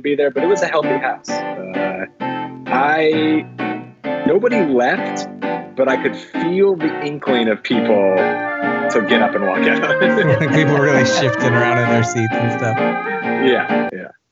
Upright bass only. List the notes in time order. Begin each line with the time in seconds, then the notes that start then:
0.35 D2
1.28 G1
2.20 F1
3.12 B1
4.04 D2
4.95 G1
7.70 A#1
8.62 F1
9.54 D#2
10.46 A#1
11.38 A#1
12.30 F2
13.22 A#1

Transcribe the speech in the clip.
be there, but it was a healthy house. Uh, I nobody left, but I could feel the inkling of people to get up and walk out. people were really shifting around in their seats and stuff. Yeah, yeah.